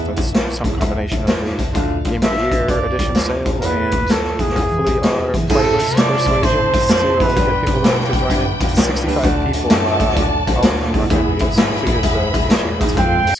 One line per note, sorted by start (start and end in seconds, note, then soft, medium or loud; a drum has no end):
0.00 0.18 E2 loud
0.00 0.24 E2 medium
0.00 0.61 E3 medium
0.00 1.72 E3 medium
0.00 3.58 A3 medium
0.00 1.73 B3 medium
0.00 1.71 E4 medium
0.16 0.59 B1 medium
0.16 0.27 B3 medium
0.16 0.27 E4 medium
0.16 0.27 A4 medium
0.16 0.27 E5 medium
0.16 kick medium
0.16 closed hi-hat medium
0.32 0.52 B3 medium
0.32 0.52 E4 medium
0.32 0.52 A4 medium
0.32 0.52 E5 medium
0.32 snare loud
0.32 closed hi-hat medium
0.63 0.78 C2 medium
0.63 0.78 E2 medium
0.63 0.74 B3 medium
0.63 0.74 E4 medium
0.63 0.74 A4 medium
0.63 0.74 E5 medium
0.63 kick medium
0.63 closed hi-hat medium
0.79 1.15 D2 medium
0.79 0.99 B3 loud
0.79 0.99 E4 medium
0.79 0.99 A4 medium
0.79 0.99 E5 loud
0.79 kick medium
0.79 closed hi-hat medium
1.10 1.21 B3 medium
1.10 1.21 E4 medium
1.10 1.21 A4 medium
1.10 1.22 E5 medium
1.10 kick medium
1.10 closed hi-hat medium
1.20 1.54 E2 medium
1.26 1.46 B3 medium
1.26 1.46 E4 medium
1.26 1.46 A4 medium
1.26 1.46 E5 medium
1.26 snare medium
1.26 closed hi-hat medium
1.44 snare soft
1.57 1.73 C#2 medium
1.57 1.68 B3 medium
1.57 1.68 E4 medium
1.57 1.68 A4 medium
1.57 1.68 E5 medium
1.57 kick medium
1.57 closed hi-hat medium
1.72 2.02 D2 loud
1.72 2.00 D2 medium
1.72 2.47 D3 medium
1.72 3.60 F3 medium
1.72 1.92 D4 loud
1.72 3.60 D4 medium
1.72 1.93 F4 loud
1.72 3.60 F4 medium
1.72 1.93 A4 loud
1.72 1.93 F5 loud
1.72 kick loud
1.72 closed hi-hat medium
2.04 2.46 A1 medium
2.04 2.15 D4 medium
2.04 2.15 F4 medium
2.04 2.15 A4 medium
2.04 2.15 F5 medium
2.04 kick medium
2.04 closed hi-hat medium
2.21 2.40 D4 medium
2.21 2.40 A4 medium
2.21 2.66 E5 medium
2.21 2.40 F5 medium
2.21 snare loud
2.21 closed hi-hat medium
2.37 snare soft
2.51 2.66 B1 medium
2.51 2.61 D4 medium
2.51 2.62 F4 medium
2.51 2.62 A4 medium
2.51 kick medium
2.51 closed hi-hat medium
2.66 3.02 C2 medium
2.66 2.86 D4 medium
2.66 2.86 F4 medium
2.66 2.87 A4 medium
2.66 3.43 D5 loud
2.66 2.87 F5 medium
2.66 kick medium
2.66 closed hi-hat medium
2.99 3.09 D4 medium
2.99 3.09 F4 medium
2.99 3.09 A4 medium
2.99 3.10 G5 medium
2.99 kick medium
2.99 closed hi-hat medium
3.07 3.41 D2 medium
3.13 3.33 D4 medium
3.13 3.33 F4 medium
3.13 3.33 A4 medium
3.13 3.33 F5 medium
3.13 snare loud
3.13 closed hi-hat medium
3.44 3.60 D#2 medium
3.44 3.55 D4 medium
3.44 3.55 F4 medium
3.44 3.55 A4 medium
3.44 3.56 C5 medium
3.44 kick medium
3.44 closed hi-hat medium
3.59 3.99 E2 medium
3.59 3.89 E2 loud
3.59 4.35 E3 medium
3.59 5.47 E3 medium
3.59 4.55 A3 medium
3.59 3.80 B3 medium
3.59 5.47 B3 medium
3.59 3.80 E4 medium
3.59 5.47 E4 medium
3.59 3.80 A4 medium
3.59 3.67 A#4 medium
3.59 3.81 E5 loud
3.59 closed hi-hat medium
3.65 4.13 B4 loud
3.91 4.33 D2 medium
3.91 4.02 B3 medium
3.91 4.02 E4 medium
3.91 4.02 A4 medium
3.91 4.02 E5 medium
3.91 kick medium
3.91 closed hi-hat medium
4.07 4.27 B3 medium
4.07 4.27 E4 medium
4.07 4.27 A4 medium
4.07 4.27 D5 medium
4.07 snare loud
4.07 closed hi-hat medium
4.12 4.42 A4 medium
4.25 snare soft
4.38 4.53 E2 medium
4.38 4.49 B3 medium
4.38 4.49 E4 medium
4.38 5.34 G#4 medium
4.38 4.49 A4 medium
4.38 4.49 E5 medium
4.38 kick medium
4.38 closed hi-hat medium
4.48 snare soft
4.55 4.69 E2 loud
4.55 5.29 E3 medium
4.55 5.48 G#3 medium
4.55 4.74 B3 medium
4.55 4.74 E4 medium
4.55 4.75 G#4 medium
4.55 4.75 E5 medium
4.55 kick medium
4.55 closed hi-hat medium
4.71 4.84 E3 medium
4.86 4.94 E2 medium
4.86 4.96 B3 medium
4.86 4.96 E4 medium
4.86 4.97 G#4 medium
4.86 4.97 B4 medium
4.86 kick medium
4.86 closed hi-hat medium
4.95 5.02 F2 medium
5.02 5.10 E2 soft
5.02 5.21 B3 medium
5.02 5.21 E4 medium
5.02 5.22 G#4 medium
5.02 5.22 E5 medium
5.02 snare medium
5.02 closed hi-hat medium
5.18 5.31 E2 medium
5.32 5.48 E3 medium
5.32 5.42 B3 medium
5.32 5.43 E4 medium
5.32 5.43 G#4 medium
5.32 5.43 E5 medium
5.32 kick medium
5.32 closed hi-hat medium
5.49 5.74 A2 medium
5.49 5.83 A2 loud
5.49 6.23 A2 medium
5.49 7.35 E3 medium
5.49 7.35 A3 medium
5.49 5.68 C4 loud
5.49 7.35 C4 medium
5.49 5.68 E4 medium
5.49 7.33 E4 medium
5.49 7.36 E4 medium
5.49 5.69 A4 medium
5.49 5.99 A4 loud
5.49 7.33 C5 medium
5.49 5.69 E5 loud
5.49 7.33 A5 medium
5.49 5.93 A5 medium
5.49 kick loud
5.49 crash medium
5.79 5.90 C4 medium
5.79 5.90 E4 medium
5.79 5.90 A4 medium
5.79 5.90 E5 medium
5.79 closed hi-hat medium
5.88 5.95 C3 medium
5.95 6.30 C3 medium
5.95 6.14 C4 medium
5.95 6.15 E4 medium
5.95 6.15 A4 medium
5.95 6.45 D5 loud
5.95 6.15 E5 medium
5.95 6.43 D6 medium
5.95 snare loud
5.95 closed hi-hat medium
6.12 snare soft
6.26 6.36 C4 medium
6.26 6.37 E4 medium
6.26 6.37 A4 medium
6.26 6.37 E5 medium
6.26 kick medium
6.26 closed hi-hat medium
6.35 6.42 A2 medium
6.43 6.70 A2 medium
6.43 6.62 C4 medium
6.43 6.62 E4 medium
6.43 6.62 A4 medium
6.43 6.90 C5 loud
6.43 6.62 E5 loud
6.43 6.90 C6 medium
6.43 kick loud
6.43 closed hi-hat medium
6.74 6.88 G2 loud
6.74 6.84 C4 medium
6.74 6.84 E4 medium
6.74 6.84 A4 medium
6.74 6.84 G5 medium
6.74 kick loud
6.74 closed hi-hat medium
6.81 closed hi-hat medium
6.89 7.16 F2 medium
6.89 7.08 C4 medium
6.89 7.09 E4 medium
6.89 7.09 A4 medium
6.89 7.09 C5 medium
6.89 7.19 C6 medium
6.89 snare loud
6.89 closed hi-hat medium
6.93 7.23 C5 medium
7.19 7.33 E2 medium
7.19 7.34 F#2 medium
7.19 7.30 C4 medium
7.19 7.30 E4 medium
7.19 7.30 A4 medium
7.19 8.15 B4 loud
7.19 7.31 E5 medium
7.19 8.14 B5 medium
7.19 kick medium
7.19 open hi-hat medium
7.29 closed hi-hat soft
7.36 7.60 G2 medium
7.36 7.70 G2 loud
7.36 8.10 G2 medium
7.36 9.21 D3 medium
7.36 9.22 G3 medium
7.36 9.22 B3 medium
7.36 7.55 B3 loud
7.36 9.20 D4 medium
7.36 11.07 D4 medium
7.36 7.56 D4 medium
7.36 7.56 G4 medium
7.36 9.20 B4 medium
7.36 7.56 D5 loud
7.36 9.20 G5 loud
7.36 kick loud
7.36 closed hi-hat medium
7.66 7.76 B3 medium
7.66 7.77 D4 medium
7.66 7.77 G4 medium
7.66 7.77 D5 medium
7.66 kick medium
7.66 closed hi-hat medium
7.75 7.82 B2 medium
7.83 8.17 B2 medium
7.83 8.02 B3 medium
7.83 8.02 D4 medium
7.83 8.02 G4 medium
7.83 8.03 A4 medium
7.83 snare loud
7.83 closed hi-hat medium
8.00 snare soft
8.13 8.24 B3 medium
8.13 8.24 D4 medium
8.13 8.25 G4 medium
8.13 8.25 B4 loud
8.13 kick medium
8.13 closed hi-hat medium
8.22 8.29 G2 medium
8.30 8.57 G2 loud
8.30 8.49 B3 loud
8.30 8.49 D4 loud
8.30 8.49 G4 loud
8.30 8.50 E5 loud
8.30 kick medium
8.30 closed hi-hat medium
8.60 8.77 F2 medium
8.60 8.70 B3 medium
8.60 8.71 D4 medium
8.60 8.71 G4 medium
8.60 8.71 F5 loud
8.60 kick medium
8.60 closed hi-hat medium
8.68 closed hi-hat medium
8.75 9.03 C2 loud
8.75 8.95 B3 medium
8.75 8.95 D4 medium
8.75 8.95 G4 medium
8.75 8.96 D5 loud
8.75 snare loud
8.75 closed hi-hat medium
8.93 snare soft
9.06 9.21 C#2 medium
9.06 9.20 G2 medium
9.06 9.17 B3 medium
9.06 9.17 D4 medium
9.06 9.17 G4 medium
9.06 9.17 B4 loud
9.06 open hi-hat medium
9.22 9.47 D2 medium
9.22 9.57 D2 loud
9.22 9.96 D3 medium
9.22 11.09 D3 medium
9.22 11.09 F#3 medium
9.22 9.41 A3 loud
9.22 11.09 A3 medium
9.22 9.42 D4 loud
9.22 9.42 F#4 loud
9.22 11.07 F#4 medium
9.22 9.42 D5 loud
9.22 11.07 D5 loud
9.22 11.07 A5 loud
9.22 kick loud
9.22 closed hi-hat medium
9.53 9.64 A3 medium
9.53 9.64 D4 medium
9.53 9.64 F#4 medium
9.53 9.64 D5 loud
9.53 closed hi-hat medium
9.62 9.69 F#2 medium
9.68 10.04 F#2 medium
9.68 9.88 A3 medium
9.68 9.88 D4 medium
9.68 9.88 F#4 medium
9.68 9.89 E5 medium
9.68 snare loud
9.68 closed hi-hat medium
9.85 snare soft
9.98 10.09 A3 medium
9.98 10.10 D4 medium
9.98 10.10 F#4 medium
9.98 10.10 D5 loud
9.98 kick medium
9.98 closed hi-hat medium
10.08 10.16 D2 medium
10.08 snare soft
10.15 10.43 D2 loud
10.15 10.34 A3 loud
10.15 10.35 D4 loud
10.15 10.35 F#4 loud
10.15 10.35 D5 loud
10.15 kick medium
10.15 closed hi-hat medium
10.47 10.62 C2 medium
10.47 10.57 A3 medium
10.47 10.57 D4 medium
10.47 10.57 F#4 medium
10.47 10.57 C5 loud
10.47 kick loud
10.47 closed hi-hat medium
10.62 10.91 D2 medium
10.62 10.81 A3 medium
10.62 10.82 D4 medium
10.62 10.82 F#4 medium
10.62 10.82 D5 loud
10.62 snare loud
10.62 closed hi-hat medium
10.79 snare soft
10.94 11.08 D#2 medium
10.94 11.07 E2 medium
10.94 11.04 A3 medium
10.94 11.04 D4 medium
10.94 11.04 F#4 medium
10.94 11.05 D5 loud
10.94 kick medium
10.94 open hi-hat medium
11.10 11.34 E2 medium
11.10 11.44 E2 loud
11.10 11.84 E3 medium
11.10 12.96 E3 medium
11.10 12.96 G#3 medium
11.10 11.29 B3 loud
11.10 12.96 B3 medium
11.10 11.29 E4 loud
11.10 12.96 E4 medium
11.10 11.29 G#4 loud
11.10 12.94 G#4 medium
11.10 12.94 E5 medium
11.10 11.30 E5 loud
11.10 12.94 B5 loud
11.10 kick loud
11.10 closed hi-hat medium
11.39 11.50 B3 medium
11.39 11.50 E4 medium
11.39 11.51 G#4 medium
11.39 11.51 E5 loud
11.39 kick medium
11.39 closed hi-hat medium
11.48 11.55 G#2 medium
11.55 11.90 G#2 loud
11.55 11.74 B3 medium
11.55 11.75 E4 medium
11.55 11.75 G#4 medium
11.55 11.75 E5 loud
11.55 snare loud
11.55 closed hi-hat medium
11.73 snare soft
11.87 11.97 B3 medium
11.87 11.97 E4 medium
11.87 11.97 G#4 medium
11.87 11.98 E5 medium
11.87 kick medium
11.87 closed hi-hat medium
11.95 12.02 E2 medium
12.02 12.30 E2 loud
12.02 12.22 B3 loud
12.02 12.22 E4 loud
12.02 12.22 G#4 loud
12.02 12.22 E5 loud
12.02 kick medium
12.02 closed hi-hat medium
12.32 12.48 D2 medium
12.32 12.43 B3 medium
12.32 12.43 E4 medium
12.32 12.44 G#4 medium
12.32 12.44 E5 loud
12.32 kick medium
12.32 closed hi-hat medium
12.48 12.68 B3 medium
12.48 12.68 E4 medium
12.48 12.68 G#4 medium
12.48 12.69 D5 medium
12.48 snare loud
12.48 closed hi-hat medium
12.65 12.79 E2 medium
12.79 12.88 D#2 medium
12.79 12.94 G#2 medium
12.79 12.90 B3 medium
12.79 12.90 E4 medium
12.79 12.90 G#4 medium
12.79 12.90 E5 loud
12.79 kick medium
12.79 closed hi-hat medium
12.89 12.96 E2 medium
12.89 closed hi-hat medium
12.94 13.31 F2 loud
12.94 13.22 F2 medium
12.94 13.14 C4 medium
12.94 13.14 F4 medium
12.94 13.34 F4 medium
12.94 13.15 A4 medium
12.94 13.34 A4 medium
12.94 13.15 F5 loud
12.94 13.34 F5 medium
12.94 13.34 C6 loud
12.94 13.34 G6 medium
12.94 kick loud
12.94 closed hi-hat medium
12.98 13.34 F3 medium
12.98 13.34 A3 medium
12.98 13.34 C4 medium
12.98 13.34 G5 loud
13.25 13.34 C4 medium
13.25 13.34 F4 medium
13.25 13.34 A4 medium
13.25 13.34 F5 medium
13.25 closed hi-hat medium